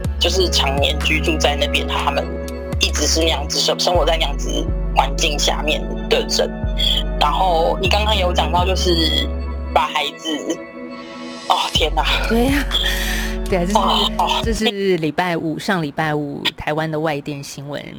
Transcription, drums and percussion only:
0.04 kick, closed hi-hat
0.53 closed hi-hat
0.78 kick, cross-stick, closed hi-hat
0.90 closed hi-hat
1.02 clap, closed hi-hat
1.26 closed hi-hat
1.75 closed hi-hat
1.99 closed hi-hat
2.48 closed hi-hat
2.73 kick, cross-stick, closed hi-hat
2.81 closed hi-hat
2.89 closed hi-hat
2.97 clap, closed hi-hat
3.21 closed hi-hat
3.34 cross-stick
11.75 kick, closed hi-hat
12.24 closed hi-hat
12.48 kick, closed hi-hat
12.60 closed hi-hat
12.72 clap, closed hi-hat
12.97 closed hi-hat
13.46 closed hi-hat
13.70 closed hi-hat
14.19 closed hi-hat
14.43 kick, closed hi-hat

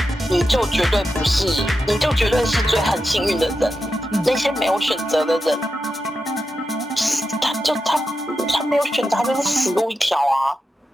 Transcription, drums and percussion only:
0.09 cross-stick, closed hi-hat
0.20 open hi-hat
0.30 closed hi-hat
0.41 kick, cross-stick, closed hi-hat
0.46 closed hi-hat
0.52 closed hi-hat
0.62 open hi-hat
0.73 closed hi-hat
0.84 kick, cross-stick, clap, closed hi-hat
0.94 closed hi-hat
1.05 open hi-hat
1.16 cross-stick, closed hi-hat
1.26 kick, closed hi-hat
1.37 closed hi-hat
1.48 open hi-hat
1.58 cross-stick, closed hi-hat
1.69 kick, clap, closed hi-hat
1.79 closed hi-hat
1.90 cross-stick, open hi-hat
2.01 closed hi-hat
2.11 kick, clap, closed hi-hat
2.17 closed hi-hat
2.22 closed hi-hat
2.33 cross-stick, open hi-hat
2.43 closed hi-hat
2.54 kick, clap, closed hi-hat
2.65 cross-stick, closed hi-hat
2.75 closed hi-hat, open hi-hat
2.81 closed hi-hat
2.86 closed hi-hat
2.91 closed hi-hat
2.96 shaker
3.07 shaker
3.28 shaker
3.39 shaker
3.50 shaker
3.71 shaker
3.82 shaker
3.93 shaker
4.14 shaker
4.24 shaker
4.35 shaker
4.56 shaker
4.66 shaker
4.77 shaker
4.98 shaker
5.09 shaker
5.20 shaker
5.41 shaker
5.51 shaker
5.62 shaker
5.84 shaker
5.94 shaker
6.05 shaker
6.26 shaker
6.37 shaker
6.48 shaker
6.70 shaker
6.80 shaker
6.90 shaker
7.11 shaker
7.21 shaker
7.33 shaker
7.54 shaker
7.65 shaker
7.75 shaker
7.96 shaker
8.07 shaker
8.18 shaker
8.39 shaker
8.50 shaker
8.60 shaker
8.81 shaker
8.93 shaker
9.03 shaker
9.24 shaker
9.35 shaker
9.45 shaker
9.67 shaker
9.78 shaker

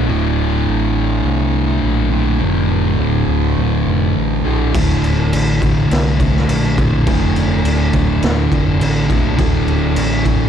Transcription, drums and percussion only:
4.75 kick, crash
5.04 crash
5.33 crash
5.62 kick, crash
5.91 snare, crash
6.20 kick, crash
6.36 snare
6.49 crash
6.78 kick, crash
7.07 kick, crash
7.36 crash
7.65 crash
7.93 kick, crash
8.22 snare, crash
8.52 kick, crash
8.81 crash
9.10 kick, crash
9.39 kick, crash
9.68 crash
9.96 crash
10.25 kick, crash

